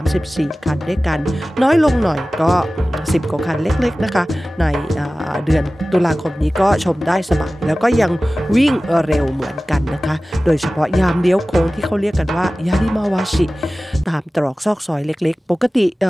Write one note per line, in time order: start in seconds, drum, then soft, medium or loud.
0.05 bombo rim soft
0.05 bombo low loud
0.05 cowbell medium
0.05 djembe slap soft
0.05 djembe tone medium
0.05 high conga soft
0.05 djembe bass medium
0.05 low conga loud
0.05 shekere medium
0.21 bombo rim soft
0.21 high conga soft
0.35 cowbell soft
0.35 djembe slap soft
0.35 high conga medium
0.51 bombo rim medium
0.51 shekere soft
0.66 bombo rim soft
0.66 djembe slap soft
0.66 djembe tone medium
0.66 djembe bass medium
0.66 low conga medium
0.66 shekere medium
0.81 bombo rim soft
0.81 cowbell soft
0.81 djembe slap medium
0.97 bombo low loud
0.97 high conga soft
1.12 bombo rim medium
1.12 cowbell medium
1.12 high conga soft
1.26 djembe tone loud
1.26 high conga medium
1.26 djembe bass medium
1.26 low conga medium
1.26 shekere medium
1.42 djembe slap medium
1.42 high conga soft
1.42 shekere soft
1.57 cowbell soft
1.57 djembe slap soft
1.57 djembe slap medium
1.72 bombo rim medium
1.72 djembe slap soft
1.72 djembe bass medium
1.86 bombo low loud
1.86 cowbell medium
1.86 djembe slap soft
1.86 djembe tone medium
1.86 high conga soft
1.86 djembe bass medium
1.86 low conga medium
1.86 shekere medium
2.02 bombo rim soft
2.02 djembe slap medium
2.02 djembe tone loud
2.17 bombo rim soft
2.17 cowbell medium
2.17 djembe slap medium
2.33 bombo rim medium
2.33 djembe slap medium
2.33 high conga soft
2.47 bombo rim soft
2.47 djembe slap soft
2.47 djembe tone medium
2.47 djembe bass medium
2.47 low conga medium
2.47 shekere medium
2.62 cowbell medium
2.62 djembe slap medium
2.62 djembe tone medium
2.78 bombo rim soft
2.78 bombo low loud
2.78 djembe tone loud
2.78 high conga soft
2.93 bombo rim medium
2.93 cowbell medium
2.93 djembe slap medium
2.93 high conga soft
3.08 djembe slap medium
3.08 high conga medium
3.08 djembe bass medium
3.08 low conga medium
3.08 shekere medium
3.23 djembe slap medium
3.23 high conga soft
3.23 djembe bass medium
3.39 cowbell medium
3.39 djembe slap soft
3.39 djembe tone medium
3.53 bombo rim medium
3.53 djembe tone loud
3.53 high conga soft
3.69 bombo low loud
3.69 cowbell medium
3.69 djembe slap medium
3.69 djembe slap soft
3.69 high conga soft
3.69 djembe bass medium
3.69 low conga medium
3.69 shekere medium
3.84 bombo rim soft
3.84 djembe slap medium
3.99 bombo rim soft
3.99 cowbell medium
3.99 high conga medium
3.99 djembe bass medium
4.14 bombo rim medium
4.14 djembe tone medium
4.14 high conga soft
4.29 bombo rim soft
4.29 djembe slap soft
4.29 djembe tone medium
4.29 djembe bass medium
4.29 low conga medium
4.29 shekere medium
4.45 cowbell soft
4.45 djembe slap medium
4.60 bombo rim soft
4.60 bombo low loud
4.60 high conga soft
4.74 bombo rim medium
4.74 cowbell soft
4.74 djembe slap medium
4.74 high conga soft
4.89 djembe tone medium
4.89 high conga medium
4.89 djembe bass medium
4.89 low conga medium
4.89 shekere medium
5.05 djembe slap medium
5.05 high conga soft
5.20 cowbell medium
5.20 djembe slap soft
5.20 djembe tone medium
5.34 bombo rim medium
5.34 djembe slap medium
5.34 high conga soft
5.49 bombo low loud
5.49 cowbell medium
5.49 djembe slap soft
5.49 djembe tone medium
5.49 high conga soft
5.49 low conga medium
5.49 djembe bass medium
5.49 shekere soft
5.65 bombo rim soft
5.65 djembe slap medium
5.80 cowbell medium
5.80 high conga medium
5.94 bombo rim medium
5.94 djembe slap medium
5.94 high conga soft
6.09 bombo rim soft
6.09 djembe slap soft
6.09 djembe tone medium
6.09 low conga medium
6.09 shekere medium
6.25 cowbell medium
6.25 djembe slap medium
6.41 bombo rim soft
6.41 bombo low loud
6.41 high conga soft
6.55 bombo rim medium
6.55 cowbell medium
6.55 djembe slap medium
6.55 high conga soft
6.71 djembe tone medium
6.71 high conga medium
6.71 djembe bass medium
6.71 low conga medium
6.71 shekere medium
6.86 djembe slap medium
6.86 high conga soft
7.01 cowbell soft
7.01 djembe slap soft
7.01 djembe tone medium
7.16 bombo rim medium
7.16 high conga soft
7.31 bombo low loud
7.31 cowbell medium
7.31 djembe tone loud
7.31 djembe bass medium
7.31 low conga medium
7.31 shekere medium
7.46 djembe slap medium
7.46 high conga soft
7.46 shekere soft
7.61 cowbell medium
7.61 djembe slap soft
7.61 djembe tone loud
7.61 high conga medium
7.76 bombo rim medium
7.92 djembe tone medium
7.92 djembe tone loud
7.92 high conga soft
7.92 djembe bass medium
7.92 low conga medium
7.92 shekere medium
8.08 cowbell soft
8.08 djembe slap medium
8.08 high conga soft
8.22 bombo rim soft
8.22 bombo low medium
8.22 djembe slap soft
8.22 djembe tone medium
8.22 high conga soft
8.37 bombo rim medium
8.37 cowbell medium
8.37 djembe slap soft
8.37 djembe tone loud
8.37 low conga soft
8.52 bombo rim soft
8.52 djembe bass medium
8.52 low conga soft
8.52 shekere medium
8.67 djembe slap medium
8.67 djembe slap loud
8.67 low conga soft
8.82 bombo rim soft
8.82 cowbell medium
8.82 high conga medium
8.97 bombo rim medium
8.97 high conga medium
9.12 bombo rim loud
9.12 bombo low loud
9.12 cowbell medium
9.12 djembe bass medium
9.12 low conga medium
9.12 shekere medium
9.28 djembe slap medium
9.42 cowbell medium
9.42 djembe slap medium
9.42 shekere soft
9.58 bombo rim medium
9.58 djembe slap soft
9.58 shekere soft
9.73 bombo rim soft
9.73 bombo low loud
9.73 djembe tone medium
9.73 high conga medium
9.73 low conga medium
9.73 shekere medium
9.87 cowbell soft
9.87 djembe slap medium
9.87 djembe slap soft
10.03 bombo rim loud
10.03 djembe bass medium
10.19 bombo rim soft
10.19 djembe slap soft
10.32 bombo low loud
10.32 djembe slap medium
10.32 djembe slap soft
10.32 low conga medium
10.32 shekere medium
10.49 bombo rim medium
10.49 djembe slap medium
10.63 cowbell soft
10.63 djembe slap loud
10.63 djembe slap soft
10.63 djembe tone medium
10.63 high conga medium
10.63 shekere soft
10.79 bombo rim soft
10.79 djembe slap soft
10.93 bombo rim loud
10.93 bombo low loud
10.93 cowbell medium
10.93 djembe tone medium
10.93 djembe bass medium
10.93 low conga medium
10.93 shekere medium
11.08 djembe slap loud
11.08 djembe slap medium
11.23 cowbell medium
11.23 shekere soft
11.39 bombo rim medium
11.39 djembe slap soft
11.39 djembe tone medium
11.39 shekere soft
11.53 bombo rim soft
11.53 bombo low loud
11.53 djembe slap loud
11.53 djembe tone medium
11.53 high conga medium
11.53 low conga medium
11.53 shekere medium
11.68 cowbell soft
11.68 djembe slap medium
11.68 high conga soft
11.83 bombo rim loud
11.83 djembe tone medium
11.83 djembe bass medium
11.99 bombo rim soft
11.99 djembe slap soft
12.13 bombo low loud
12.13 djembe slap soft
12.13 low conga medium
12.13 shekere medium
12.28 bombo rim medium
12.28 djembe slap medium
12.28 djembe slap loud
12.44 cowbell soft
12.44 djembe slap soft
12.44 djembe slap medium
12.44 djembe tone medium
12.44 high conga medium
12.44 shekere soft
12.59 bombo rim soft
12.59 djembe slap soft
12.73 bombo rim medium
12.73 bombo low loud
12.73 cowbell medium
12.73 djembe slap medium
12.73 djembe bass medium
12.73 low conga medium
12.73 shekere medium
12.88 djembe slap medium
13.04 cowbell medium
13.04 shekere soft
13.18 bombo rim medium
13.18 djembe slap soft
13.18 djembe slap loud
13.18 shekere soft
13.33 bombo rim soft
13.33 bombo low medium
13.33 djembe slap medium
13.33 djembe tone medium
13.33 high conga medium
13.33 low conga medium
13.33 shekere medium
13.48 cowbell soft
13.48 djembe slap medium
13.48 high conga soft
13.63 bombo rim medium
13.63 djembe bass medium
13.78 bombo rim soft
13.78 cowbell soft
13.78 djembe slap soft
13.93 bombo low loud
13.93 djembe slap soft
13.93 low conga medium
13.93 shekere medium